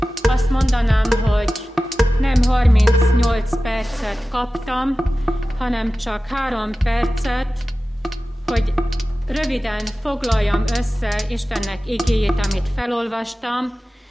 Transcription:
0.02 cross-stick
0.17 closed hi-hat
0.24 808-style bass E1, cross-stick, closed hi-hat
0.61 808-style bass E1, kick, closed hi-hat
0.69 closed hi-hat
0.90 kick
1.05 cross-stick, closed hi-hat
1.12 cross-stick, closed hi-hat
1.27 kick
1.48 cross-stick, closed hi-hat
1.56 closed hi-hat
1.78 cross-stick
1.92 closed hi-hat
1.99 808-style bass E1, cross-stick, closed hi-hat
2.35 808-style bass E1, closed hi-hat
2.43 closed hi-hat
2.65 808-style bass B1
2.80 closed hi-hat
2.87 cross-stick, closed hi-hat
3.02 cross-stick
3.23 808-style bass E1, closed hi-hat
3.31 808-style bass D1, closed hi-hat
3.53 cross-stick
3.67 closed hi-hat
3.75 closed hi-hat
4.11 closed hi-hat
4.18 closed hi-hat
4.55 cross-stick, closed hi-hat
4.62 closed hi-hat
4.99 cross-stick, closed hi-hat
5.05 808-style bass D1, closed hi-hat
5.28 cross-stick
5.43 closed hi-hat
5.50 closed hi-hat
5.87 closed hi-hat
5.94 closed hi-hat
6.30 closed hi-hat
6.37 closed hi-hat
6.74 closed hi-hat
6.81 808-style bass E1, closed hi-hat
7.03 cross-stick
7.18 closed hi-hat
7.25 closed hi-hat
7.61 closed hi-hat
7.68 closed hi-hat
8.05 cross-stick, closed hi-hat
8.12 closed hi-hat
8.48 cross-stick, closed hi-hat
8.56 808-style bass E1, closed hi-hat
8.78 cross-stick
8.93 closed hi-hat
9.00 closed hi-hat
9.36 closed hi-hat
9.44 closed hi-hat
9.80 closed hi-hat
9.87 closed hi-hat
10.24 closed hi-hat
10.31 808-style bass F#1, closed hi-hat
10.54 cross-stick
10.68 closed hi-hat
10.75 closed hi-hat
11.12 closed hi-hat
11.19 closed hi-hat
11.56 cross-stick, closed hi-hat
11.63 closed hi-hat
12.00 cross-stick, closed hi-hat
12.07 808-style bass F#1, closed hi-hat
12.29 cross-stick
12.44 closed hi-hat
12.51 closed hi-hat

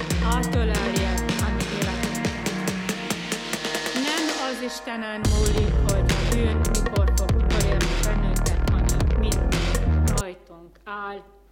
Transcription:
Already playing: ambient pad D#3 A#3 D#4 F4 A#4, riser
0.00 cross-stick
0.10 cello F3, kick, snare, closed hi-hat
0.22 cross-stick
0.32 closed hi-hat
0.43 closed hi-hat
0.53 kick
0.75 cello A#3, snare, closed hi-hat
0.86 cross-stick
0.96 kick, snare, closed hi-hat
1.18 closed hi-hat
1.29 snare
1.39 kick, closed hi-hat
1.60 cross-stick, snare, open hi-hat
1.82 cello A#3, kick, snare, closed hi-hat
2.03 snare, closed hi-hat
2.15 closed hi-hat
2.25 kick, snare
2.46 cello F#3, snare, closed hi-hat
2.68 kick, snare, closed hi-hat
2.89 snare, closed hi-hat
3.10 cello F3, kick, snare, closed hi-hat
3.32 snare, open hi-hat
3.53 cello D#3, kick, snare, closed hi-hat
3.65 snare
3.75 snare, closed hi-hat
3.86 snare, closed hi-hat
3.96 kick, snare
4.08 snare
4.18 cello D#3, snare, closed hi-hat
4.29 snare
5.25 wobble bass D#1, ambient pad D#3 F#3 A#3 F4, kick, crash, impact
5.46 closed hi-hat
5.58 kick
5.68 wobble bass D#1
5.89 kick, closed hi-hat
6.10 wobble bass F1, snare, clap
6.32 cross-stick, closed hi-hat
6.43 wobble bass D#2
6.65 wobble bass D#1, closed hi-hat
6.75 open hi-hat
6.86 cross-stick
6.96 kick
7.08 cross-stick
7.18 closed hi-hat
7.29 wobble bass D#1, kick
7.39 wobble bass D#1
7.50 snare
7.60 kick, closed hi-hat
7.72 cross-stick
7.82 wobble bass D#1, snare, clap
8.03 closed hi-hat
8.36 closed hi-hat
8.46 kick, cross-stick, open hi-hat
8.68 wobble bass D#1, kick
8.89 closed hi-hat
9.00 kick
9.10 wobble bass D#1
9.32 kick, closed hi-hat
9.53 wobble bass F1, snare, clap
9.75 cross-stick, closed hi-hat
9.86 wobble bass D#2
10.08 wobble bass D#1, closed hi-hat
10.18 open hi-hat

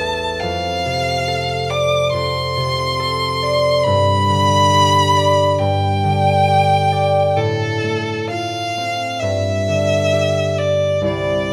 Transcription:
Already playing: harp A1 E2 A4, violin A5
0.00 harp E5
0.40 harp F2, violin F5
0.86 harp C3
1.28 harp A4
1.70 harp D5, violin D6
2.13 harp F2, violin C6
2.57 harp C3
2.99 harp A4
3.42 harp D5
3.84 harp G2, violin B5
4.29 harp D3
4.73 harp G4
5.17 harp D5
5.58 harp G2, violin G5
6.04 harp D3
6.48 harp G4
6.92 harp D5
7.36 harp A2, violin A4
7.84 harp A3
8.31 harp F4, violin F5
8.77 harp C4
9.20 harp G2, violin E5
9.68 harp D3
10.13 harp G4
10.58 violin D5, harp D5
11.02 harp C2 E4 G4 C5
11.06 violin D5

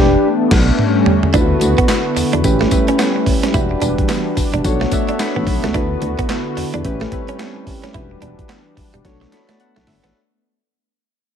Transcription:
Already playing: fm bass E1, analog synth pad E3 D4 G4, synth keys D4 G4 B4
0.24 analog synth pad A3 B3
0.51 fm bass B1, kick, snare, crash
0.79 analog synth pad G3 C#4, mid tom
1.06 floor tom
1.23 floor tom
1.34 fm bass D2, analog synth pad D3 B3 F#4, clean electric guitar D4, synth keys E4 F4 A4 B4, kick, closed hi-hat, tambourine
1.41 synth keys F#4
1.61 fm bass D2, muted clean electric guitar stroke, closed hi-hat, tambourine
1.78 clean electric guitar B3, kick, closed hi-hat
1.88 clean electric guitar B3, snare, clap, closed hi-hat, tambourine
2.16 fm bass E2, muted clean electric guitar stroke, open hi-hat, tambourine
2.33 fm bass E2, clean electric guitar D4, closed hi-hat
2.44 fm bass A1, analog synth pad G3 A3 C#4, synth keys C#4 E4 G4 B4, kick, closed hi-hat, tambourine
2.61 clean electric guitar A3, snare
2.71 synth keys C#4 E4 G4 B4, muted clean electric guitar stroke, kick, closed hi-hat, tambourine
2.88 clean electric guitar C#4, closed hi-hat
2.99 clean electric guitar B3, snare, clap, closed hi-hat, tambourine
3.16 muted clean electric guitar stroke
3.26 kick, open hi-hat
3.43 clean electric guitar C#4, snare, closed hi-hat
3.54 fm bass E1, analog synth pad E3 D4, synth keys D4 F#4 G4 B4, clean electric guitar E4, kick, closed hi-hat, tambourine
3.71 muted clean electric guitar stroke
3.82 fm bass E1, clean electric guitar D4, closed hi-hat, tambourine
3.98 kick, closed hi-hat
4.09 clean electric guitar B3, snare, clap, closed hi-hat, tambourine
4.37 fm bass E1, muted clean electric guitar stroke, kick, open hi-hat, tambourine
4.54 fm bass E1, clean electric guitar D4, closed hi-hat
4.64 fm bass B1, analog synth pad A3 B3, synth keys D4 F#4 A4 C#5, kick, closed hi-hat, tambourine
4.81 clean electric guitar A3, snare
4.91 synth keys D4 F#4 A4 E5 F#5, muted clean electric guitar stroke, kick, closed hi-hat, tambourine
5.08 clean electric guitar D4, closed hi-hat
5.19 synth keys B5, snare, clap, closed hi-hat, tambourine
5.36 fm bass A1, clean electric guitar B3
5.47 fm bass B1, muted clean electric guitar stroke, kick, open hi-hat
5.64 fm bass C#2, clean electric guitar A3, snare, closed hi-hat
5.74 fm bass D2, analog synth pad D3 F#4, clean electric guitar D4, synth keys E4 F#4 A4 B4, kick, closed hi-hat
6.02 fm bass D2, muted clean electric guitar stroke, closed hi-hat
6.19 clean electric guitar B3, kick, closed hi-hat
6.29 clean electric guitar B3, snare, clap, closed hi-hat
6.57 fm bass E2, muted clean electric guitar stroke, open hi-hat
6.74 fm bass E2, clean electric guitar D4, closed hi-hat
6.85 fm bass A1, analog synth pad G3 A3 C#4, synth keys C#4 E4 G4 B4, kick, closed hi-hat
7.01 clean electric guitar A3, snare
7.12 synth keys C4 E4 G4 B4, muted clean electric guitar stroke, kick, closed hi-hat
7.19 synth keys C#4
7.28 clean electric guitar C#4, closed hi-hat
7.39 clean electric guitar B3, snare, clap, closed hi-hat
7.56 muted clean electric guitar stroke
7.67 kick, open hi-hat
7.84 clean electric guitar C#4, snare, closed hi-hat
7.94 fm bass E1, analog synth pad E3 D4, synth keys D4 F#4 G4 B4, clean electric guitar E4, kick, closed hi-hat
8.11 muted clean electric guitar stroke
8.22 fm bass E1, clean electric guitar D4, closed hi-hat
8.39 kick, closed hi-hat
8.49 clean electric guitar B3, snare, clap, closed hi-hat
8.77 fm bass E1, muted clean electric guitar stroke, kick, open hi-hat
8.94 fm bass E1, clean electric guitar G3, closed hi-hat
9.05 fm bass B1, analog synth pad A3 B3, synth keys D4 F#4 A4 C#5, kick, snare, closed hi-hat
9.21 clean electric guitar F#3, snare
9.32 synth keys D4 F#4 A4 C#5 B5, muted clean electric guitar stroke, snare, closed hi-hat
9.49 clean electric guitar A3, synth keys A5, snare, closed hi-hat
9.60 synth keys F#5, closed hi-hat
9.76 fm bass B1, clean electric guitar A3, snare
9.87 fm bass G1, synth keys E5, muted clean electric guitar stroke, snare, open hi-hat
10.04 fm bass A1, clean electric guitar B3, snare, closed hi-hat

